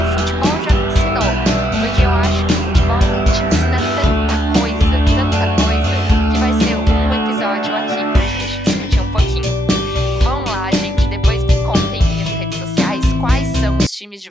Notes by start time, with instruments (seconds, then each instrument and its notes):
Already playing: picked electric bass E1, overdriven electric guitar E2 B2 E3 G3 B3 E4, clean electric guitar G3 E4
0.18 clean electric guitar G3, closed hi-hat, tambourine
0.43 clean electric guitar B3, snare, closed hi-hat, tambourine
0.69 picked electric bass G1, overdriven electric guitar E3 G3 B3 E4, clean electric guitar G3, kick, closed hi-hat, tambourine
0.95 picked electric bass G1, clean electric guitar E4, kick, closed hi-hat, tambourine
1.20 picked electric bass B1, overdriven electric guitar E3 G3 B3 E4, clean electric guitar B3, closed hi-hat, tambourine
1.32 overdriven electric guitar E3 G3 B3 E4
1.45 picked electric bass B1, overdriven electric guitar E3 G3 B3 E4, clean electric guitar D4, snare, closed hi-hat, tambourine
1.60 clean electric guitar E4
1.70 picked electric bass G1, overdriven electric guitar E3 G3 B3 E4, clean electric guitar A3, open hi-hat, tambourine
1.86 clean electric guitar B3
1.96 picked electric bass E1, overdriven electric guitar E2 B2 E3 G3 B3 E4, clean electric guitar G3, kick, closed hi-hat
2.23 clean electric guitar G3, snare, closed hi-hat, tambourine
2.49 clean electric guitar B3, snare, closed hi-hat, tambourine
2.75 picked electric bass E1, overdriven electric guitar E3 G3 B3 E4, clean electric guitar G3, kick, closed hi-hat, tambourine
3.01 picked electric bass G1, clean electric guitar D4, kick, closed hi-hat, tambourine
3.14 clean electric guitar E4
3.26 picked electric bass G1, overdriven electric guitar E3 G3 B3 E4, clean electric guitar B3, kick, closed hi-hat, tambourine
3.39 overdriven electric guitar E3 G3 B3 E4
3.51 picked electric bass E2, overdriven electric guitar E3 G3 B3, clean electric guitar E4, snare, closed hi-hat, tambourine
3.55 overdriven electric guitar E4
3.77 picked electric bass G2, overdriven electric guitar E3 G3 B3 E4, clean electric guitar B3, open hi-hat, tambourine
4.03 picked electric bass D2, overdriven electric guitar D3 A3 D4 F#4, clean electric guitar A3, kick, closed hi-hat
4.29 clean electric guitar A3, closed hi-hat, tambourine
4.54 clean electric guitar D4, snare, closed hi-hat, tambourine
4.80 picked electric bass D2, overdriven electric guitar D3 A3 D4 F#4, clean electric guitar A3, kick, closed hi-hat
5.06 picked electric bass F#2, clean electric guitar E4, kick, closed hi-hat, tambourine
5.19 clean electric guitar F#4
5.31 picked electric bass F#2, overdriven electric guitar D3 A3 D4 F#4, clean electric guitar D4, closed hi-hat, tambourine
5.44 overdriven electric guitar A3 D4 F#4
5.57 picked electric bass D2, overdriven electric guitar D3 A3 D4 F#4, clean electric guitar F#4, snare, closed hi-hat, tambourine
5.83 picked electric bass F#2, overdriven electric guitar D3 A3 D4 F#4, clean electric guitar C4, open hi-hat, tambourine
5.97 clean electric guitar D4
6.10 picked electric bass D2, overdriven electric guitar D3 A3 D4 F#4, clean electric guitar A3, kick, closed hi-hat, tambourine
6.35 clean electric guitar A3, snare, closed hi-hat, tambourine
6.60 clean electric guitar D4, snare, closed hi-hat, tambourine
6.86 picked electric bass D2, overdriven electric guitar D3 A3 D4 F#4, clean electric guitar A3, kick, closed hi-hat
7.12 clean electric guitar F#4
7.37 overdriven electric guitar D3 A3, clean electric guitar D4
7.42 overdriven electric guitar D4 F#4
7.52 overdriven electric guitar A3 D4 F#4
7.64 overdriven electric guitar D3 A3, clean electric guitar E4
7.68 overdriven electric guitar D4 F#4
7.76 clean electric guitar F#4
7.89 overdriven electric guitar D3 A3 D4, clean electric guitar D4
7.93 overdriven electric guitar F#4
8.15 picked electric bass G1, clean electric guitar B3, kick, crash
8.40 clean electric guitar B3, closed hi-hat, tambourine
8.66 clean electric guitar C4, snare, closed hi-hat, tambourine
8.80 clean electric guitar D4
8.92 picked electric bass G1, clean electric guitar B3, kick, closed hi-hat, tambourine
9.18 picked electric bass B1, clean electric guitar G4, kick, closed hi-hat, tambourine
9.43 picked electric bass B1, clean electric guitar D4, closed hi-hat, tambourine
9.69 picked electric bass G1, clean electric guitar G4, snare, closed hi-hat, tambourine
9.95 picked electric bass B1, clean electric guitar D4, open hi-hat, tambourine
10.21 picked electric bass G1, clean electric guitar B3, kick, closed hi-hat, tambourine
10.46 clean electric guitar B3, snare, closed hi-hat, tambourine
10.71 clean electric guitar D4, snare, closed hi-hat, tambourine
10.97 picked electric bass G1, clean electric guitar B3, kick, closed hi-hat
11.24 picked electric bass B1, clean electric guitar G4, kick, closed hi-hat, tambourine
11.49 picked electric bass B1, clean electric guitar D4, kick, closed hi-hat, tambourine
11.74 picked electric bass G1, clean electric guitar G4, snare, closed hi-hat, tambourine
12.00 picked electric bass A1, clean electric guitar E3, kick, open hi-hat, tambourine
12.26 clean electric guitar E3, closed hi-hat, tambourine
12.52 clean electric guitar E3, closed hi-hat, tambourine
12.77 clean electric guitar C4, snare, closed hi-hat, tambourine
13.03 picked electric bass A1, clean electric guitar E3, kick, closed hi-hat, tambourine
13.28 picked electric bass A1, clean electric guitar E4, kick, closed hi-hat, tambourine
13.54 picked electric bass C2, clean electric guitar C4, closed hi-hat, tambourine
13.80 picked electric bass C2, clean electric guitar E4, snare, closed hi-hat, tambourine